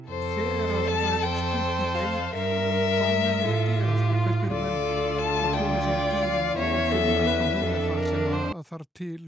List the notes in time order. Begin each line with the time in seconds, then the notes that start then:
0.09 F2 A4 C5
0.88 A5
1.22 C5 G5
1.95 F5
2.34 G2 A#4 E5
3.44 A2 F4 A4
3.80 G4
4.15 F4
4.51 D2 F4 A4 D5
5.19 A5
5.53 D5 G5
6.22 F5
6.57 E2 C#4 C#5 E5
6.92 A4
7.27 B4
7.62 F2 D4 A4
7.97 A#4
8.33 C5